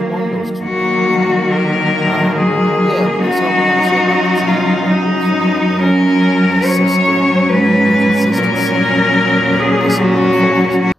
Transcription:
Already playing: D#3 F#3 A#3
0.62 D#3 F#3 A#3 F#4
1.50 F#3 A#3 A#4
2.38 G#4
3.19 F#2 F#3 D#4 F#4
4.47 F4
4.88 F#3 D#4
5.78 F#2 F#3 C#4 A#4
6.64 F#3 C#4 C#5
7.47 G#2 B4
8.32 A#2 F#3 C#4 A#4
9.59 G#4
10.00 F#3 C#4 F#4
10.81 A#2 F#3 C#4 F#4

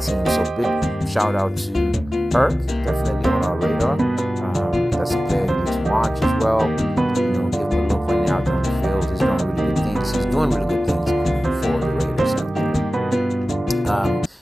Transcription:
Already playing: C2 C3 D#3 A#3 C4 G4
0.07 D#4 A#4 C5 D#5, high conga, maracas
0.25 D#2 D#3 A#3 C4 G4 C5 D#5 G5, high conga, maracas
0.44 muted nylon-string guitar stroke, high conga, maracas
0.62 D#3 A#3 C4 G4 C5 D#5 G5, high conga, maracas
0.81 G2 D#3 A#3 C4 G4, high conga, maracas
1.01 high conga, maracas
1.19 G3 B3 F4, high conga, maracas
1.38 high conga, maracas
1.57 high conga, maracas
1.75 D2 B3 F4, maracas
1.93 muted nylon-string guitar stroke, high conga, low conga, maracas
2.12 B3 F4, high conga, maracas
2.30 C2 G3 B3 F4, high conga, maracas
2.50 high conga, maracas
2.68 C3 D#3 A#3 C4 G4, high conga, maracas
2.87 D#3 D#4 G4, high conga, maracas
3.05 high conga, maracas
3.23 D#2 C3 D#3 A#3 C4 G4 C5, high conga, maracas
3.42 D#3 D#4 G4, muted nylon-string guitar stroke, high conga, maracas
3.61 D#3 A#3 C4 D#4 G4, high conga, maracas
3.80 G2 D#3 A#3 C4 G4, high conga, maracas
3.99 B2 B3 B4, high conga, maracas
4.17 B2 G3 B3 F4 B4, high conga, maracas
4.36 high conga, maracas
4.55 D3 D4 F4, high conga, maracas
4.73 B2 B3 F4, maracas
4.91 D3 D4 F4, muted nylon-string guitar stroke, high conga, low conga, maracas
5.10 D3 B3 D4 F4, high conga, low conga, maracas
5.28 C2 G3 B3 F4, high conga, maracas
5.48 C3 C5, high conga, maracas
5.65 C3 D#3 A#3 C4 G4, high conga, maracas
5.85 D#3 D#4 G4, high conga, maracas
6.04 high conga, maracas
6.22 D#2 C3 D#3 A#3 C4 G4 C5, high conga, maracas
6.40 D#3 D#4 G4, muted nylon-string guitar stroke, high conga, maracas
6.59 D#3 A#3 C4 D#4 G4, high conga, maracas
6.78 G2 D#3 A#3 C4 G4, high conga, maracas
6.97 B2 B3 B4, high conga, maracas
7.15 B2 G3 B3 F4 B4, high conga, maracas
7.34 high conga, maracas
7.53 D3 D4 F4, high conga, maracas
7.71 D2 B3 F4, maracas
7.90 D3 D4 F4, muted nylon-string guitar stroke, high conga, low conga, maracas
8.08 D3 B3 D4 F4, high conga, maracas
8.27 C2 G3 B3 F4, high conga, maracas
8.46 C3 C5, high conga, maracas
8.64 C3 D#3 A#3 C4 G4, high conga, maracas
8.83 D#3 D#4 G4, high conga, maracas
9.02 high conga, maracas
9.20 C2 C3 D#3 A#3 C4 G4 C5, high conga, maracas
9.39 D#3 D#4 G4, muted nylon-string guitar stroke, high conga, maracas
9.57 D#3 A#3 C4 D#4 G4, high conga, maracas
9.75 G1 D#3 A#3 C4 G4, high conga, maracas
9.95 B2 B3 B4, maracas
10.13 B2 G3 B3 F4 B4, high conga, maracas
10.32 high conga, maracas
10.51 D3 D4 F4, high conga, maracas
10.69 D2 B3 F4, maracas
10.88 D3 D4 F4, muted nylon-string guitar stroke, high conga, low conga, maracas
11.06 D3 B3 D4 F4, high conga, low conga, maracas
11.25 C2 G3 B3 F4, high conga, maracas
11.44 C3 C5, high conga, maracas
11.62 C3 D#3 A#3 C4 G4, high conga, maracas
11.81 D#3 D#4 G4, high conga, maracas
12.00 high conga, maracas
12.17 G2 C3 D#3 A#3 C4 G4 C5, high conga, maracas
12.36 D#3 D#4 G4, muted nylon-string guitar stroke, high conga, maracas
12.55 D#3 A#3 C4 D#4 G4, high conga, maracas
12.74 G2 D#3 A#3 C4 G4, high conga, maracas
12.93 B2 B3 B4, maracas
13.11 B2 G3 B3 F4 B4, high conga, maracas
13.30 high conga, maracas
13.49 D3 D4 F4, high conga, maracas
13.67 B2 B3 F4, maracas
13.86 D3 D4 F4, muted nylon-string guitar stroke, high conga, low conga, maracas
14.04 D3 B3 D4 F4, high conga, low conga, maracas
14.22 G3

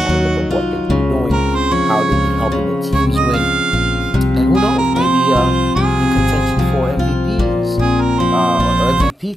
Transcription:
Already playing: D#3 D#4 F#4
0.09 D#2 F#3
0.49 C2 F4
0.89 C#2 C#3
1.30 C#2 C4 A#4
1.55 C5
1.71 F3 C#5
2.12 C#2 F4
2.52 C#3
2.92 C#2 C4 C#5
3.17 D#5
3.34 F3 F5
3.73 A#1 F4
4.14 C2 C3
4.55 C4 G#4
4.78 A#4
4.95 F3 C5
5.35 C2 F4
5.75 C2 C3 G#4
6.16 G#1 C4
6.57 C2 F3
6.97 C2 F4
7.38 A#1 A#2, kick
7.78 A#1 C4 G#4
8.01 A#4
8.19 F3 C5
8.59 A#1 F4
9.00 A#2 C#5, kick

